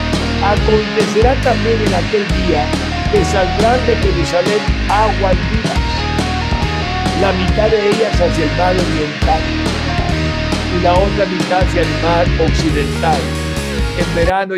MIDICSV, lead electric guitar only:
0, 0, Header, 1, 2, 480
1, 0, Start_track
1, 0, Key_signature, -6, "minor"
1, 0, Tempo, 433839
1, 624, Time_signature, 4, 2, 24, 8
1, 15818, End_track
2, 0, Start_track
2, 0, Title_t, "Lead electric guitar"
2, 0, Program_c, 0, 29
2, 0, Note_on_c, 0, 63, 82
2, 0, Note_on_c, 0, 75, 111
2, 143, Note_off_c, 0, 63, 0
2, 185, Note_off_c, 0, 75, 0
2, 214, Note_on_c, 0, 58, 74
2, 224, Note_on_c, 0, 70, 99
2, 628, Note_off_c, 0, 58, 0
2, 668, Note_on_c, 0, 56, 66
2, 672, Note_off_c, 0, 70, 0
2, 676, Note_on_c, 0, 68, 87
2, 1321, Note_off_c, 0, 56, 0
2, 1325, Note_off_c, 0, 68, 0
2, 2565, Note_on_c, 0, 75, 98
2, 2586, Note_on_c, 0, 63, 71
2, 3227, Note_off_c, 0, 75, 0
2, 3228, Note_on_c, 0, 77, 105
2, 3238, Note_off_c, 0, 63, 0
2, 3277, Note_on_c, 0, 65, 76
2, 3480, Note_off_c, 0, 77, 0
2, 3485, Note_on_c, 0, 78, 115
2, 3491, Note_off_c, 0, 65, 0
2, 3524, Note_on_c, 0, 66, 89
2, 3936, Note_on_c, 0, 75, 97
2, 3958, Note_off_c, 0, 66, 0
2, 3976, Note_on_c, 0, 63, 79
2, 3986, Note_off_c, 0, 78, 0
2, 4423, Note_off_c, 0, 63, 0
2, 4437, Note_off_c, 0, 75, 0
2, 4441, Note_on_c, 0, 73, 82
2, 4483, Note_on_c, 0, 61, 64
2, 5124, Note_off_c, 0, 73, 0
2, 5145, Note_off_c, 0, 61, 0
2, 6377, Note_on_c, 0, 82, 108
2, 6388, Note_on_c, 0, 70, 86
2, 6605, Note_off_c, 0, 70, 0
2, 6607, Note_on_c, 0, 80, 101
2, 6612, Note_on_c, 0, 68, 82
2, 6622, Note_off_c, 0, 82, 0
2, 6836, Note_off_c, 0, 68, 0
2, 6850, Note_off_c, 0, 80, 0
2, 6854, Note_on_c, 0, 78, 98
2, 6874, Note_on_c, 0, 66, 75
2, 7077, Note_off_c, 0, 78, 0
2, 7087, Note_off_c, 0, 66, 0
2, 7093, Note_on_c, 0, 70, 83
2, 7097, Note_on_c, 0, 82, 89
2, 7308, Note_on_c, 0, 80, 105
2, 7313, Note_off_c, 0, 70, 0
2, 7318, Note_on_c, 0, 68, 75
2, 7340, Note_off_c, 0, 82, 0
2, 7544, Note_off_c, 0, 80, 0
2, 7547, Note_off_c, 0, 68, 0
2, 7547, Note_on_c, 0, 66, 71
2, 7549, Note_on_c, 0, 78, 80
2, 8080, Note_off_c, 0, 78, 0
2, 8080, Note_on_c, 0, 77, 80
2, 8235, Note_off_c, 0, 66, 0
2, 8278, Note_on_c, 0, 65, 70
2, 8285, Note_off_c, 0, 77, 0
2, 8289, Note_on_c, 0, 77, 93
2, 8507, Note_off_c, 0, 65, 0
2, 8509, Note_off_c, 0, 77, 0
2, 8511, Note_on_c, 0, 68, 72
2, 8513, Note_on_c, 0, 80, 84
2, 8745, Note_off_c, 0, 68, 0
2, 8752, Note_on_c, 0, 65, 71
2, 8761, Note_off_c, 0, 80, 0
2, 8765, Note_on_c, 0, 77, 90
2, 8984, Note_off_c, 0, 65, 0
2, 8990, Note_on_c, 0, 63, 66
2, 9002, Note_on_c, 0, 75, 82
2, 9015, Note_off_c, 0, 77, 0
2, 9915, Note_off_c, 0, 63, 0
2, 9921, Note_off_c, 0, 75, 0
2, 10211, Note_on_c, 0, 63, 79
2, 10212, Note_on_c, 0, 75, 86
2, 10776, Note_off_c, 0, 75, 0
2, 10776, Note_on_c, 0, 73, 86
2, 10885, Note_off_c, 0, 63, 0
2, 10948, Note_on_c, 0, 77, 103
2, 10950, Note_off_c, 0, 73, 0
2, 10966, Note_on_c, 0, 65, 78
2, 11171, Note_off_c, 0, 65, 0
2, 11185, Note_off_c, 0, 77, 0
2, 11192, Note_on_c, 0, 75, 95
2, 11205, Note_on_c, 0, 63, 77
2, 13539, Note_off_c, 0, 75, 0
2, 13546, Note_off_c, 0, 63, 0
2, 14065, Note_on_c, 0, 68, 84
2, 14294, Note_off_c, 0, 68, 0
2, 14337, Note_on_c, 0, 70, 79
2, 14551, Note_off_c, 0, 70, 0
2, 14576, Note_on_c, 0, 73, 82
2, 15240, Note_off_c, 0, 73, 0
2, 15240, Note_on_c, 0, 70, 82
2, 15496, Note_off_c, 0, 70, 0
2, 15521, Note_on_c, 0, 70, 78
2, 15749, Note_off_c, 0, 70, 0
2, 15765, Note_on_c, 0, 66, 87
2, 15818, Note_off_c, 0, 66, 0
2, 15818, End_track
0, 0, End_of_file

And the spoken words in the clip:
Acontecerá también en aquel día que saldrán de Jerusalén aguas vivas, la mitad de ellas hacia el mar oriental y la otra mitad hacia el mar occidental, en verano